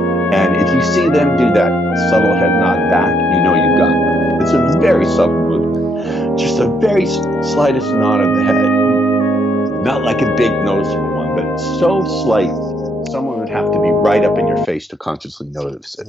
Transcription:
Already playing: tuba F2, euphonium G#3, trombone A#3, french horn section F4, flugelhorn C#5
0.26 trombone G#3, euphonium A#3, french horn section F4
1.09 euphonium G#3, trombone C#4, flugelhorn F5
1.51 euphonium C4, trombone C4
1.91 trombone A#3, euphonium A#3, french horn section D#4, flugelhorn G5
2.34 french horn section C#4
2.74 tuba E2, euphonium G#3, french horn section C#4, flugelhorn G#5
3.16 euphonium G#3
3.55 trombone G#3, french horn section C4
3.97 trombone G3, french horn section C#4
4.38 euphonium G3, trombone G#3, french horn section E4, flugelhorn E5
4.79 flugelhorn C#5
5.19 euphonium G#3, french horn section E4
6.04 tuba D#2, euphonium G3, trombone A#3, french horn section C#4
6.90 trombone G3, euphonium G3, french horn section C#4, flugelhorn A#4
7.35 trombone A#3
7.81 tuba G#2, trombone G#3, euphonium G#3, french horn section C4, flugelhorn D#5
9.21 flugelhorn C#5
9.69 tuba D#2, euphonium G#3, trombone C4, french horn section D#4, flugelhorn C#5
10.67 euphonium G#3, french horn section D#4, flugelhorn C5
11.15 euphonium A#3
11.62 euphonium C4, french horn section D#4
12.10 euphonium A#3
12.57 euphonium G#3
13.04 euphonium A#3
13.49 tuba G#1, trombone D#3, euphonium G#3, french horn section G#4, flugelhorn C5
14.36 euphonium A#3

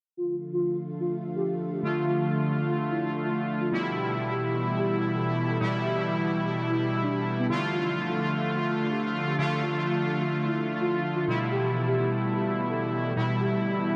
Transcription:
0.17 synth drone D3 A3, analog synth pad D3 F3 A3 F4, analog synth lead F4
0.53 analog synth lead F4
1.00 analog synth lead F4
1.35 analog synth lead G4
1.71 analog synth lead G4
1.83 analog polysynth D3 A3 F4
2.06 analog synth lead F4
2.65 analog synth lead F4
2.89 analog synth lead E4
3.24 analog synth lead F4
3.60 analog synth lead F4
3.72 analog polysynth B2 G3 E4
3.95 analog synth pad B2 E3 G3 E4, analog synth lead G4
4.31 analog synth lead G4
4.78 analog synth lead G4
5.13 analog synth lead A4
5.49 analog synth lead A4
5.61 analog polysynth B2 G3 E4
5.84 analog synth lead G4
6.43 analog synth lead G4
6.67 analog synth lead E4
7.02 analog synth lead D4
7.38 analog synth lead B3
7.50 analog polysynth D3 A3 F4
7.73 analog synth pad D3 F3 A3 F4, analog synth lead F4
8.09 analog synth lead F4
8.56 analog synth lead F4
8.91 analog synth lead G4
9.27 analog synth lead G4
9.39 analog polysynth D3 A3 F4
9.62 analog synth lead F4
10.21 analog synth lead F4
10.45 analog synth lead E4
10.80 analog synth lead F4
11.16 analog synth lead F4
11.27 analog polysynth B2 G3 E4
11.51 analog synth pad B2 E3 G3 E4, analog synth lead G4
11.87 analog synth lead G4
12.34 analog synth lead G4
12.69 analog synth lead A4
13.05 analog synth lead A4
13.17 analog polysynth B2 G3 E4
13.40 analog synth lead G4

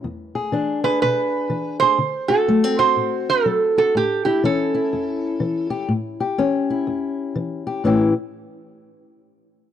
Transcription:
0.04 steel-string acoustic guitar E2
0.35 steel-string acoustic guitar G#4
0.52 steel-string acoustic guitar E3 D4
0.84 steel-string acoustic guitar G#4, resonator guitar played with a steel bar B4
1.02 steel-string acoustic guitar B2, resonator guitar played with a steel bar B4
1.50 steel-string acoustic guitar E3
1.80 steel-string acoustic guitar G#4, resonator guitar played with a steel bar C5
1.98 steel-string acoustic guitar D3
2.28 steel-string acoustic guitar F#4, resonator guitar played with a steel bar A4
2.48 steel-string acoustic guitar F#3 A3
2.64 steel-string acoustic guitar C4
2.79 steel-string acoustic guitar F#4, resonator guitar played with a steel bar C5
2.96 steel-string acoustic guitar A2
3.30 resonator guitar played with a steel bar A4
3.46 steel-string acoustic guitar F#3
3.78 steel-string acoustic guitar F#4, resonator guitar played with a steel bar A4
3.95 steel-string acoustic guitar A2, resonator guitar played with a steel bar G4
4.25 steel-string acoustic guitar E4, resonator guitar played with a steel bar G4
4.44 steel-string acoustic guitar E3 C#4, resonator guitar played with a steel bar A4
4.75 steel-string acoustic guitar E4
4.93 steel-string acoustic guitar E2
5.40 steel-string acoustic guitar E3
5.70 steel-string acoustic guitar G4
5.89 steel-string acoustic guitar A2
6.20 steel-string acoustic guitar G4
6.38 steel-string acoustic guitar E3 C#4
6.70 steel-string acoustic guitar E4
6.87 steel-string acoustic guitar E2
7.35 steel-string acoustic guitar E3
7.67 steel-string acoustic guitar G4
7.84 steel-string acoustic guitar A2 E3 C#4 E4 G4

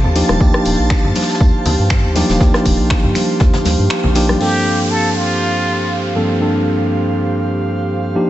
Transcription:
Already playing: tine electric piano F3 A#3 C4 D4 A4, analog synth pad G4 C5 F5, string machine A5
0.04 analog synth bass D#2, low conga
0.15 tine electric piano F3 A#3 D4 D#4 G4, open hi-hat, tambourine
0.29 analog synth bass D#1, cross-stick, high conga
0.39 analog synth bass D#2, tine electric piano F3 A#3 D4 D#4 G4, kick, tambourine
0.54 cross-stick
0.65 analog synth bass D#1, open hi-hat, tambourine
0.79 analog synth bass A#1
0.90 finger snap, kick, snare, tambourine
1.04 analog synth bass G2, low conga
1.15 snare, open hi-hat, tambourine, high conga
1.22 snare, tambourine
1.29 snare, tambourine
1.35 snare, tambourine
1.41 analog synth bass D#2, kick, tambourine
1.66 analog synth bass D#2, open hi-hat, tambourine, low conga
1.79 analog synth bass G2
1.90 finger snap, kick, snare, tambourine
2.04 analog synth bass D#2
2.15 tine electric piano F3 A#3 D4 D#4 G4, snare, open hi-hat, tambourine, high conga
2.29 analog synth bass D#1, snare, tambourine
2.39 analog synth bass D#2, tine electric piano F3 A#3 D4 D#4 G4, kick, snare, tambourine
2.54 cross-stick, snare
2.65 analog synth bass D#1, kick, open hi-hat, tambourine
2.79 analog synth bass A#1
2.90 finger snap, kick, snare, tambourine
3.04 analog synth bass G2, low conga
3.15 finger snap, snare, open hi-hat, tambourine, high conga
3.40 analog synth bass D#2, kick, snare, tambourine
3.53 snare, tambourine, low conga
3.65 analog synth bass D#2, snare, open hi-hat, tambourine, high conga
3.79 analog synth bass G2
3.90 finger snap, snare, tambourine
4.04 analog synth bass A#1, low conga
4.15 tine electric piano F3 A#3 D4 D#4 G4, snare, open hi-hat, tambourine
4.29 cross-stick, high conga
4.39 tine electric piano G2 F3 A#3 C4 D4 A4, muted trumpet G4, crash, downlifter
4.91 muted trumpet A4
5.16 muted trumpet F4
6.15 tine electric piano G2 F3 A#3 C4 D4 A4
6.39 tine electric piano G2 F3 A#3 C4 D4 A4
8.15 analog synth pad D#3, tine electric piano F3 A#3 D4 D#4 G4

